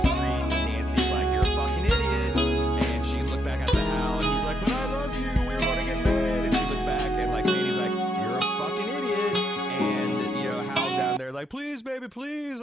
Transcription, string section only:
\new Staff \with { instrumentName = "String section" } { \time 4/4 \key cis \dorian \tempo 4 = 64 << { <cis'' gis''>1 | <dis'' gis''>1 | <cis'' fis'' cis'''>1 | } \\ { gis'1~ | gis'1 | gis'1 | } >> }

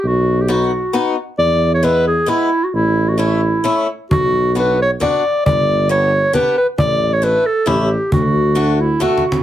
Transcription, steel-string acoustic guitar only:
\new Staff \with { instrumentName = "Steel-string acoustic guitar" } { \time 3/4 \key a \mixolydian \tempo 4 = 134 r4 <b dis' fis'>8 r8 <b dis' fis'>8 r8 | r4 <gis b e'>8 r8 <gis b e'>8 r8 | r4 <a cis' e'>8 r8 <a cis' e'>8 r8 | r4 <b d' fis'>8 r8 <b d' fis'>8 r8 |
r4 <b d' g'>8 r8 <b d' g'>8 r8 | r4 <a d' e'>8 r8 <a cis' e'>8 r8 | r4 <a d' fis'>8 r8 <a d' fis'>8 r8 | }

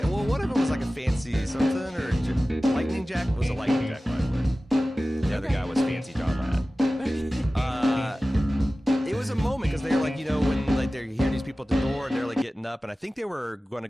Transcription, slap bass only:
\new Staff \with { instrumentName = "Slap bass" } { \clef bass \time 4/4 \key b \lydian \tempo 4 = 116 fis,,8. ais,,16 r16 ais,,8 r16 fis,,16 r16 fis,16 r16 fis,16 r8 fis,16 | b,,8. dis,16 r16 dis,8 r16 b,,16 r16 b,16 r16 b,16 a,16 r16 ais,,16 | b,,8. r8. dis,8 b,,16 r16 b,16 r8 b,16 r16 ais,,16 | b,,8. r8. dis,8 b,,16 r16 b,16 r8 b,16 r16 bis,,16 |
cis,8. r8. gis,8 cis,16 r16 cis16 r8 cis16 r16 bis,,16 | cis,8 cis,8 r8 cis,8 r8 cis,8 r4 | }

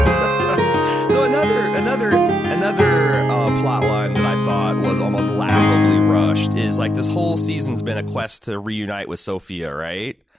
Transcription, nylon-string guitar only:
\new Staff \with { instrumentName = "Nylon-string guitar" } { \time 4/4 \key aes \major \tempo 4 = 88 <des aes'>8 f'8 ees'4 aes8 f'8 ees'8 f'8 | <c aes'>8 ees'8 c'8 aes'8 aes8 ees'8 c'8 ees'8 | <aes, ees aes c' ees' aes'>1 | }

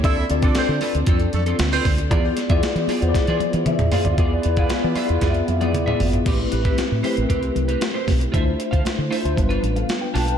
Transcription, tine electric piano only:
\new Staff \with { instrumentName = "Tine electric piano" } { \time 4/4 \key a \minor \tempo 4 = 116 << { r1 | r2 r8. f'16 <gis' e''>8 <gis' f''>16 <f' d''>16~ | <f' d''>16 r2. r8. | r1 |
r2 r8. <a' f''>8 <b' g''>16 a''16 <b' g''>16 | } \\ { <c' d' f' a' d''>16 r16 <c' d' f' a' d''>16 <c' d' f' a' d''>4. r4. r16 | <b e' f' gis' d''>8 r16 <b e' f' gis' d''>8. r16 <b e' f' gis' c'' d''>4. r8. | <b e' f' gis' d''>8 r16 <b e' f' gis' f''>16 r16 <b e' f' gis' d''>8 r16 <b e' f' gis' e''>8 r16 <b e' f' gis' d''>16 r16 <b e' f' gis' d''>8 r16 | <a c' e' g' b'>16 r16 <a c' e' g' b'>8. r16 <a c' e' g' bes' b'>4. r4 |
<a d' e' f' c''>4 r8 <a d' e' f' c''>16 <a d' e' f' c''>16 <g b d' f' b'>4. r8 | } >> }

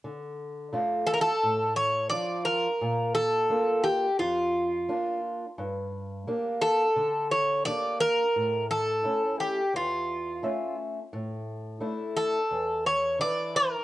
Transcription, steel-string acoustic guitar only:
\new Staff \with { instrumentName = "Steel-string acoustic guitar" } { \time 4/4 \key d \minor \tempo 4 = 87 d4 <a d' f'>4 a,4 <f d' f'>4 | bes,4 <bes d' f'>4 f,4 <bes d' f'>4 | g,4 <bes d' g'>4 d4 <bes d' g'>4 | a,4 <a cis' e'>4 e,4 <a cis' e''>4 |
a,4 <a d' e'>4 e,4 <e d' e'>4 | }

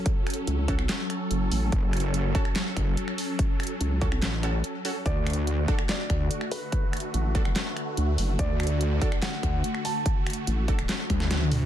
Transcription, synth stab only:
\new Staff \with { instrumentName = "Synth stab" } { \time 4/4 \key d \lydian \tempo 4 = 144 r4. <cis' fis' a'>8 r2 | r4. <cis' fis' a'>8 r2 | r4. <cis' fis' a'>8 r8 <cis' fis' a'>8 r8 <cis' fis' a'>8 | r4. <d' fis' a'>8 r2 |
r4. <d' fis' a'>8 r2 | r4. <d' fis' a'>8 r2 | r4. <d' fis' a'>8 r2 | }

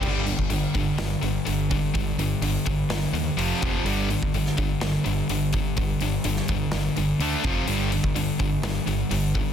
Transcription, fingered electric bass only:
\new Staff \with { instrumentName = "Fingered electric bass" } { \clef bass \time 4/4 \key f \dorian \tempo 4 = 126 g,,4 g,,8 g,,8 g,,8 g,,8 g,,4 | g,,8 g,,8 g,,8 g,,8 g,,8 ees,8 f,,8 f,,8 | g,,4 g,,8 g,,8 g,,8 g,,8 g,,4 | g,,8 g,,8 g,,8 g,,8 g,,8 g,,8 d,8 f,,8 |
g,,4 g,,8 g,,8 g,,8 g,,8 g,,4 | }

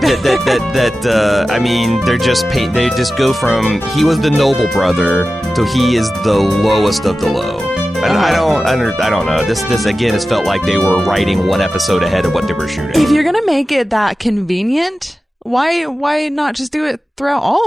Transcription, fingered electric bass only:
\new Staff \with { instrumentName = "Fingered electric bass" } { \clef bass \time 4/4 \key d \minor \tempo 4 = 167 e,4. a,,4 cis,8 d,4~ | d,4. f,4. e,4~ | e,4. a,,4 cis,8 d,4~ | d,4. f,4. e,4~ |
e,4. a,,4 cis,8 d,4~ | d,4. f,4. e,4~ | e,4. a,,4 cis,8 d,4~ | d,4. f,4. e,4~ |
e,4. a,,4 cis,8 d,4 | d,8 r2. r8 | }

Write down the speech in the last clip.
that that that that uh, I mean they're just paint they just go from he was the noble brother to he is the lowest of the low. And I Uh-huh. don't I don't I don't know. This this again has felt like they were writing one episode ahead of what they were shooting. if you're gonna make it that convenient, why why not just do it throughout all